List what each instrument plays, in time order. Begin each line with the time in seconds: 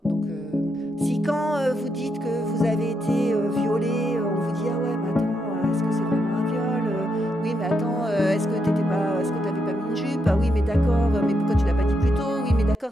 0.05 synth stab E3 G#3 C#4, analog synth pad E3 G#3 C#4 G#4
0.53 synth stab E3 G#3 C#4
1.00 synth stab E3 G#3 C#4
2.60 synth stab E3 G#3 C#4
3.08 synth stab E3 G#3 C#4
3.56 synth stab E3 G#3 C#4
5.15 synth stab E3 A3 C#4, analog synth pad A3 A4
5.63 synth stab E3 A3 C#4
6.11 synth stab E3 A3 C#4
7.70 synth stab E3 G#3 D#4, analog synth pad B3 D#4 G#4
8.19 synth stab E3 G#3 D#4
8.66 synth stab E3 G#3 D#4
10.26 808-style bass C#2, synth stab E3 G#3 C#4, analog synth pad E3 G#3 C#4 G#4
10.74 808-style bass C#2, synth stab E3 G#3 C#4
11.22 synth stab E3 G#3 C#4
11.54 808-style bass B1
12.02 808-style bass B1
12.50 808-style bass B1